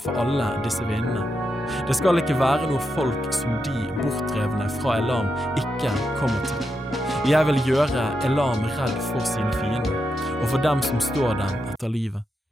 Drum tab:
HH |------------|------------|------------|------------|
SD |------------|------------|------------|o-ooo-ooo-oo|
BD |------------|------------|------------|------------|

HH |x-x-x-x-x-x-|x-x-x-x-x-x-|
SD |------r-r---|------r-r---|
BD |o---------o-|o-----------|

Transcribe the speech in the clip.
for alle disse vindene. Det skal ikke være noe folk som de bortdrevne fra Elam ikke kommer til. Jeg vil gjøre Elam redd for sine fiender, og for dem som står dem etter livet.